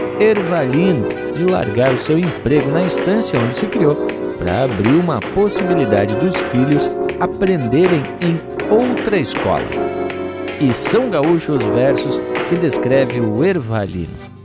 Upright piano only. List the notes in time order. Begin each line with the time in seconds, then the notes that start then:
Already playing: F#3 G#3 B3 D#4
0.68 F#3 G#3
0.73 B3 D#4
2.56 F#3 G#3
2.61 B3 C#4
3.68 F#3 G#3
3.73 B3 D#4
5.55 F#3 G#3
5.61 C#4 F4
6.69 F#3 G#3
6.74 C#4 F4
8.57 F#3 G#3
8.62 C#4 D#4
9.69 F#3 G#3
9.74 C#4 F4
11.55 F#3 G#3
11.61 B3 D#4
12.68 F#3 G#3
12.74 B3 D#4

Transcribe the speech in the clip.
Ervalino de largar o seu emprego na estância onde se criou para abrir uma possibilidade dos filhos aprenderem em outra escola. E são gaúchos versos que descreve o Ervalino.